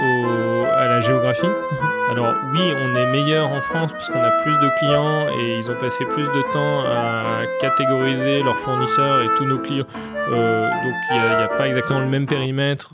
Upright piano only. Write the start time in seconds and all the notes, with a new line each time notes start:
0.21 E3 A3 C4 E4
0.60 E2
0.99 E3 G#3 B3 E4
1.37 E3 G#3 B3 E4
1.78 A2
2.15 G3 A3 C#4 E4
2.55 G3 A3 C#4 E4
2.93 B2
3.31 F#3 A3 B3 D#4
3.69 F#3 A3 B3 D#4
4.08 E3 A3 B3 E4
4.46 E3 G#3 B3 E4
4.85 E3 G#3 B3 E4
5.26 A2
5.64 E3 A3 C4 E4
6.05 E3 A3 C4 E4
6.45 D2
6.83 F3 A3 C4 D4
7.21 F3 A3 C4 D4
7.60 E2
8.00 E3 G#3 B3 D4
8.38 E3 G#3 B3 D4
8.77 A2
9.15 E3 A3 C4 E4
9.54 E3 A3 C4 E4
9.94 D2
10.32 F3 A3 D4 F4
10.73 F3 A3 D4 F4
11.13 G2
11.49 A3 A#3 D4 G4
11.89 A3 A#3 D4 G4
12.28 E2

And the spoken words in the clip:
au, à la géographie. Mhm. Alors oui, on est meilleur en France parce qu'on a plus de clients et ils ont passé plus de temps à catégoriser leurs fournisseurs et tous nos clients. Euh, donc il n'y a, pas exactement le même périmètre.